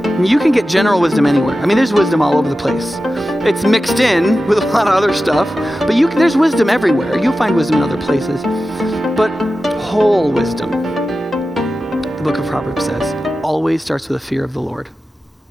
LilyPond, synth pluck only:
\new Staff \with { instrumentName = "Synth pluck" } { \time 4/4 \key bes \major \tempo 4 = 125 <a a'>16 r8 <c' c''>16 r8 <a a'>8 r16 <a a'>16 r16 <c' c''>16 r8 <a a'>16 r16 | <d' d''>16 r8 <c' c''>16 r8 <bes bes'>8 r16 <c' c''>16 r16 <d' d''>16 r8 <c' c''>16 r16 | <bes bes'>16 r8 <c' c''>16 r8 <d' d''>8. r16 <d' d''>16 r16 <d' d''>16 r16 <ees' ees''>16 r16 | <d' d''>16 r8 <c' c''>16 r8 <bes bes'>8 r16 <c' c''>16 r16 <d' d''>16 r8 <bes bes'>16 r16 |
<a a'>16 r8 <c' c''>16 r8 <a a'>8 r16 <a a'>16 r16 <c' c''>16 r8 <a a'>16 r16 | <d' d''>16 r8 <c' c''>16 r8 <bes bes'>8 r16 <c' c''>16 r16 <d' d''>16 r8 <c' c''>16 r16 | <bes bes'>16 r8 <c' c''>16 r8 <d' d''>8. r16 <d' d''>16 r16 <d' d''>16 r16 <ees' ees''>16 r16 | }